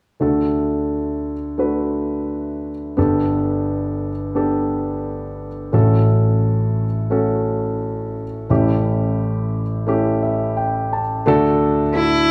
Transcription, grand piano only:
0.20 2.93 D2 medium
0.20 2.93 D3 medium
0.20 1.33 A3 medium
0.20 1.33 D4 medium
0.20 1.34 F#4 medium
0.20 1.34 A4 medium
1.58 2.71 A3 medium
1.58 2.71 D4 medium
1.58 2.71 F#4 medium
1.58 2.72 B4 medium
2.97 5.70 G1 medium
2.97 5.70 G2 medium
2.97 4.09 B3 medium
2.97 4.10 D4 medium
2.97 4.10 G4 medium
2.97 4.10 A4 medium
4.35 5.47 B3 medium
4.35 5.48 D4 medium
4.35 5.48 G4 medium
4.35 5.48 A4 medium
5.72 8.46 A1 medium
5.72 8.45 A2 medium
5.72 6.85 A3 medium
5.72 6.85 C#4 medium
5.72 6.86 F#4 medium
5.72 6.86 A4 medium
7.10 8.23 A3 medium
7.10 8.23 C#4 medium
7.10 8.24 F#4 medium
7.10 8.24 A4 medium
8.49 11.22 A1 medium
8.49 11.22 A2 medium
8.49 9.62 A3 medium
8.49 9.62 C#4 medium
8.49 9.62 E4 medium
8.49 9.63 G4 medium
9.87 10.99 A3 medium
9.87 11.00 C#4 medium
9.87 11.00 E4 medium
9.87 11.00 G4 medium
10.23 10.54 E5 medium
10.57 10.89 G5 medium
10.93 11.24 A5 medium
11.26 12.31 D2 medium
11.26 12.31 D3 medium
11.26 11.82 A3 medium
11.26 11.82 D4 medium
11.26 11.83 F#4 medium
11.26 11.83 A4 loud
11.94 12.31 A3 medium
11.94 12.31 D4 medium
11.94 12.31 F#4 medium
11.94 12.31 A4 medium

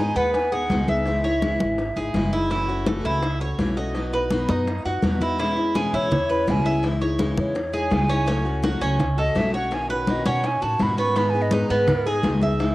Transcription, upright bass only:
0.15 0.66 D#2 medium
0.70 1.54 C#2 medium
1.61 1.94 G#1 medium
1.97 2.13 G#1 medium
2.14 2.99 F#1 medium
3.05 3.55 C#2 medium
3.58 4.43 B1 medium
4.49 4.83 F#2 medium
4.85 5.02 F#2 medium
5.03 5.87 E2 medium
5.93 6.44 E2 loud
6.47 7.32 C#2 medium
7.37 7.88 E2 medium
7.91 8.76 C#2 medium
8.81 9.32 C#2 loud
9.35 10.20 B1 medium
10.26 10.59 B2 medium
10.62 10.79 A2 medium
10.80 11.64 G#2 medium
11.70 12.20 G#2 medium
12.24 12.75 C#2 medium

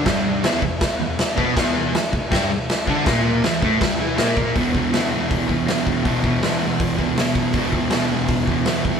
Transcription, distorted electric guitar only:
0.05 0.42 G2 loud
0.05 0.43 G3 loud
0.44 0.61 E2 medium
0.44 0.63 E3 loud
0.62 0.77 E2 medium
1.00 1.15 E2 medium
1.36 1.55 B2 medium
1.36 1.56 B3 loud
1.56 1.92 E2 loud
1.56 1.94 E3 loud
1.94 muted distorted electric guitar stroke medium
2.12 muted distorted electric guitar stroke medium
2.31 2.49 G2 loud
2.31 2.50 G3 loud
2.87 3.05 D3 loud
2.87 3.06 D4 loud
3.05 3.43 A#2 loud
3.05 3.43 A#3 loud
3.42 3.61 E2 medium
3.42 3.62 E3 loud
3.61 3.80 A2 medium
3.61 3.81 A3 medium
3.79 3.98 G2 medium
3.79 3.99 G3 loud
3.99 4.16 E3 loud
3.99 4.18 E4 loud
4.17 4.55 A#2 loud
4.17 4.55 A#3 loud
4.55 4.91 E2 medium
4.55 4.76 B2 loud
4.59 4.73 E3 loud
4.73 4.95 E3 medium
4.77 4.93 B2 medium
4.91 5.66 E2 medium
4.91 5.12 B2 loud
4.96 5.09 E3 loud
5.10 5.51 B2 medium
5.10 5.47 E3 medium
5.48 5.70 E3 medium
5.52 5.68 B2 medium
5.66 6.03 E2 medium
5.66 6.05 B2 medium
5.70 6.07 E3 medium
6.04 6.40 E2 loud
6.04 6.25 B2 loud
6.04 6.22 E3 loud
6.22 6.42 B2 medium
6.22 6.45 E3 medium
6.40 7.16 E2 loud
6.40 6.63 B2 loud
6.45 6.60 E3 loud
6.60 6.97 E3 medium
6.65 7.00 B2 soft
6.97 7.20 E3 medium
7.02 7.17 B2 medium
7.16 7.53 E2 medium
7.16 7.54 B2 medium
7.20 7.57 E3 medium
7.53 7.90 E2 medium
7.53 7.75 B2 loud
7.57 7.71 E3 loud
7.71 7.94 E3 medium
7.76 7.92 B2 medium
7.91 8.65 E2 loud
7.91 8.13 B2 loud
7.95 8.09 E3 loud
8.09 8.45 E3 medium
8.14 8.49 B2 medium
8.46 8.67 B2 medium
8.46 8.69 E3 medium
8.65 8.99 E2 medium
8.65 8.99 B2 medium
8.70 8.99 E3 medium

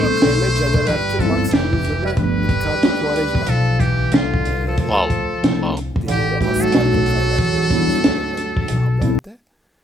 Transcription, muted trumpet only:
0.00 0.89 C5 loud
0.87 1.21 B4 loud
1.20 1.47 A4 medium
1.48 1.55 A4 medium
1.54 2.05 G4 medium
2.06 2.11 B4 medium
2.17 3.51 B4 medium
3.49 3.81 A4 medium
3.80 4.16 G4 medium
4.14 4.66 F4 medium
4.67 4.78 A4 medium
4.80 5.73 A4 medium
6.11 6.40 G4 medium
6.41 6.64 G4 medium
6.62 9.19 A4 loud

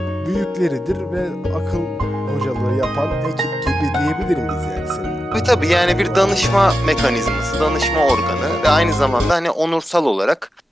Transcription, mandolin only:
0.00 1.41 C#5 medium
2.83 3.40 D#5 medium
3.39 3.66 A#5 medium
3.67 3.94 G#5 medium
3.94 5.01 F#5 medium
7.27 7.82 F5 medium
7.82 8.10 A#5 loud
8.10 8.65 C#6 loud
8.65 9.31 C6 loud

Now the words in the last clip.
büyükleridir ve akıl hocalığı yapan ekip gibi diyebilir miyiz yani senin? Tabii tabii yani bir danışma mekanizması, danışma organı ve aynı zamanda hani onursal olarak